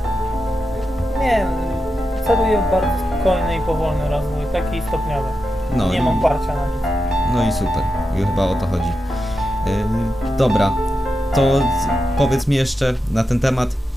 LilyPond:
<<
  \new Staff \with { instrumentName = "Grand piano" } { \time 2/4 \key a \minor \tempo 4 = 107 << { a''8 r4. | a''8 r4. | a''8 r8 gis''8 r8 | a''8 r4. |
r8 a''4 r8 | r8 a''4 r8 | r8 a''8 r8 a''8 | r8 a''8 r8 gis''8 |
r8 a''4 r8 | r8 a''4 r8 | r8 a''8 r8 gis''8 | } \\ { r16 a'16 e''16 c''16 e''16 a'16 e''16 c''16 | r16 a'16 e''16 c''16 e''16 a'16 e''16 c''16 | r16 a'16 f''16 d''16 r16 gis'16 f''16 d''16 | r16 a'16 e''16 c''16 e''16 a'16 e''16 c''16 |
e''8. r16 a'8 c''8 | e''8. r16 a'8 c''8 | f''8. r16 ees''8. r16 | e''8. r16 e''8. r16 |
e''8. r16 a'8 c''8 | e''8. r16 a'8 c''8 | f''8. r16 f''8. r16 | } >> }
  \new Staff \with { instrumentName = "Grand piano" } { \clef bass \time 2/4 \key a \minor a,8 c'8 r8 c'8 | c8 c'8 r8 c'8 | f,8 d'8 e,8 d'8 | a,8 c'8 r8 c'8 |
a,2 | c2 | f,4 f,4 | e,4 e,4 |
a,2 | c2 | f,4 e,4 | }
>>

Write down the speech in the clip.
Nie, celuję bardzo spokojny i powolny rozwój, taki stopniowy. No, nie i, mam parcia na nic. no i super. I chyba o to chodzi. Yy, dobra, to powiedz mi jeszcze na ten temat,